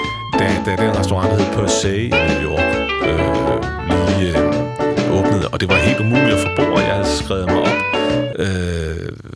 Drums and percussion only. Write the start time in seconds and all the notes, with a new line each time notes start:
0.04 kick, closed hi-hat
0.32 kick, closed hi-hat
0.48 snare, closed hi-hat
0.77 closed hi-hat
0.94 kick, closed hi-hat
1.23 snare, closed hi-hat
1.38 snare, closed hi-hat
1.67 closed hi-hat
1.82 kick, closed hi-hat
2.11 kick, closed hi-hat
2.28 snare, closed hi-hat
2.57 closed hi-hat
2.73 kick, closed hi-hat
3.01 closed hi-hat
3.17 high tom
3.34 snare
3.47 floor tom
3.63 kick, closed hi-hat
3.91 kick, closed hi-hat
4.07 snare, closed hi-hat
4.36 closed hi-hat
4.52 kick, snare, closed hi-hat
4.80 closed hi-hat
4.97 snare, closed hi-hat
5.25 closed hi-hat
5.42 kick, closed hi-hat
5.70 kick, snare, closed hi-hat
5.86 snare, closed hi-hat
6.15 closed hi-hat
6.31 kick, snare, closed hi-hat
6.60 snare, closed hi-hat
6.76 snare, closed hi-hat
7.04 closed hi-hat
7.20 kick, closed hi-hat
7.49 kick, snare, closed hi-hat
7.65 snare, closed hi-hat
7.94 snare, closed hi-hat
8.10 kick, snare, closed hi-hat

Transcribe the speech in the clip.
da, da den restaurant, der hed Per Se i New York, øh, lige øh, åbnede, og det var helt umuligt at få bord. Jeg havde skrevet mig op øh,